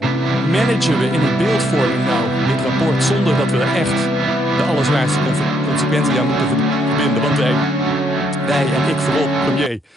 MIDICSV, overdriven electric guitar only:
0, 0, Header, 1, 2, 480
1, 0, Start_track
1, 0, Tempo, 606061
1, 26, Time_signature, 4, 2, 24, 8
1, 7653, End_track
2, 0, Start_track
2, 0, Title_t, "Overdriven electric guitar"
2, 0, Program_c, 0, 29
2, 19, Note_on_c, 0, 48, 80
2, 28, Note_on_c, 0, 52, 83
2, 40, Note_on_c, 0, 55, 87
2, 48, Note_on_c, 0, 59, 96
2, 52, Note_on_c, 0, 64, 83
2, 970, Note_off_c, 0, 52, 0
2, 979, Note_off_c, 0, 55, 0
2, 980, Note_on_c, 0, 52, 64
2, 982, Note_off_c, 0, 48, 0
2, 989, Note_on_c, 0, 55, 68
2, 990, Note_off_c, 0, 59, 0
2, 996, Note_off_c, 0, 64, 0
2, 1000, Note_on_c, 0, 59, 65
2, 1006, Note_on_c, 0, 64, 76
2, 1455, Note_off_c, 0, 52, 0
2, 1464, Note_on_c, 0, 52, 64
2, 1465, Note_off_c, 0, 55, 0
2, 1471, Note_off_c, 0, 59, 0
2, 1474, Note_on_c, 0, 55, 69
2, 1476, Note_off_c, 0, 64, 0
2, 1480, Note_on_c, 0, 59, 69
2, 1491, Note_on_c, 0, 64, 77
2, 1934, Note_on_c, 0, 48, 84
2, 1935, Note_off_c, 0, 52, 0
2, 1944, Note_off_c, 0, 55, 0
2, 1945, Note_on_c, 0, 52, 81
2, 1953, Note_off_c, 0, 59, 0
2, 1954, Note_on_c, 0, 55, 88
2, 1958, Note_off_c, 0, 64, 0
2, 1966, Note_on_c, 0, 59, 81
2, 1971, Note_on_c, 0, 64, 87
2, 2892, Note_off_c, 0, 52, 0
2, 2900, Note_off_c, 0, 48, 0
2, 2901, Note_off_c, 0, 55, 0
2, 2902, Note_on_c, 0, 52, 66
2, 2909, Note_off_c, 0, 59, 0
2, 2910, Note_on_c, 0, 55, 67
2, 2918, Note_off_c, 0, 64, 0
2, 2918, Note_on_c, 0, 59, 72
2, 2926, Note_on_c, 0, 64, 74
2, 3380, Note_off_c, 0, 52, 0
2, 3388, Note_off_c, 0, 55, 0
2, 3390, Note_on_c, 0, 52, 69
2, 3392, Note_off_c, 0, 59, 0
2, 3396, Note_off_c, 0, 64, 0
2, 3397, Note_on_c, 0, 55, 69
2, 3408, Note_on_c, 0, 59, 65
2, 3415, Note_on_c, 0, 64, 70
2, 3856, Note_off_c, 0, 52, 0
2, 3859, Note_on_c, 0, 50, 82
2, 3871, Note_off_c, 0, 55, 0
2, 3877, Note_off_c, 0, 59, 0
2, 3877, Note_on_c, 0, 57, 87
2, 3881, Note_off_c, 0, 64, 0
2, 3889, Note_on_c, 0, 61, 95
2, 3901, Note_on_c, 0, 66, 92
2, 4819, Note_off_c, 0, 50, 0
2, 4825, Note_off_c, 0, 57, 0
2, 4829, Note_on_c, 0, 50, 72
2, 4835, Note_on_c, 0, 57, 71
2, 4838, Note_off_c, 0, 61, 0
2, 4841, Note_off_c, 0, 66, 0
2, 4846, Note_on_c, 0, 61, 67
2, 4850, Note_on_c, 0, 66, 72
2, 5299, Note_off_c, 0, 50, 0
2, 5306, Note_off_c, 0, 57, 0
2, 5308, Note_on_c, 0, 50, 67
2, 5315, Note_on_c, 0, 57, 63
2, 5316, Note_off_c, 0, 61, 0
2, 5318, Note_off_c, 0, 66, 0
2, 5325, Note_on_c, 0, 61, 73
2, 5331, Note_on_c, 0, 66, 71
2, 5780, Note_off_c, 0, 50, 0
2, 5790, Note_off_c, 0, 57, 0
2, 5790, Note_on_c, 0, 50, 86
2, 5795, Note_off_c, 0, 61, 0
2, 5798, Note_off_c, 0, 66, 0
2, 5799, Note_on_c, 0, 57, 84
2, 5805, Note_on_c, 0, 61, 89
2, 5812, Note_on_c, 0, 66, 89
2, 6019, Note_off_c, 0, 66, 0
2, 6028, Note_off_c, 0, 50, 0
2, 6028, Note_on_c, 0, 66, 54
2, 6031, Note_off_c, 0, 61, 0
2, 6033, Note_off_c, 0, 57, 0
2, 6041, Note_on_c, 0, 61, 46
2, 6052, Note_on_c, 0, 57, 45
2, 6743, Note_off_c, 0, 57, 0
2, 6746, Note_on_c, 0, 50, 70
2, 6747, Note_off_c, 0, 66, 0
2, 6749, Note_off_c, 0, 61, 0
2, 6752, Note_on_c, 0, 57, 70
2, 6759, Note_on_c, 0, 61, 70
2, 6768, Note_on_c, 0, 66, 70
2, 7210, Note_off_c, 0, 50, 0
2, 7217, Note_off_c, 0, 57, 0
2, 7220, Note_on_c, 0, 50, 68
2, 7226, Note_off_c, 0, 61, 0
2, 7226, Note_on_c, 0, 57, 69
2, 7234, Note_off_c, 0, 66, 0
2, 7236, Note_on_c, 0, 61, 70
2, 7243, Note_on_c, 0, 66, 77
2, 7653, Note_off_c, 0, 50, 0
2, 7653, Note_off_c, 0, 57, 0
2, 7653, Note_off_c, 0, 61, 0
2, 7653, Note_off_c, 0, 66, 0
2, 7653, End_track
0, 0, End_of_file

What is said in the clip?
managen we in het beeldvorming nou dit rapport zonder dat we er echt de allerzwaarste consequenties aan moeten verbinden? Want wij, wij en ik voorop, premier,